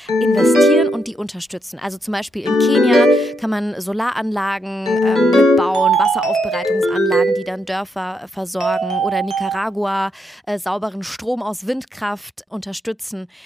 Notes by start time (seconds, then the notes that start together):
0.09 A3 A4
0.37 B3 E4 G4 B4
0.55 D4 G4 B4 D5
2.46 A3 D4 F#4 A4
2.75 B3 F#4 G4 B4
2.93 D4 A4 B4 D5
4.86 A3 A4
5.16 B3 F4 G#4 B4
5.33 C#4 F4 G#4 C#5
5.75 A5
5.94 G#5
6.05 F#5
6.23 E5
6.35 D#5
6.53 C5
6.65 A4
6.83 F4
6.96 G4
7.12 B4
8.61 E5
8.74 F#5
8.90 G5
9.31 G5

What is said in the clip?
investieren und die unterstützen. Also zum Beispiel in Kenia kann man Solaranlagen ähm, mitbauen, Wasseraufbereitungsanlagen, die dann Dörfer versorgen oder in Nicaragua äh, sauberen Strom aus Windkraft unterstützen.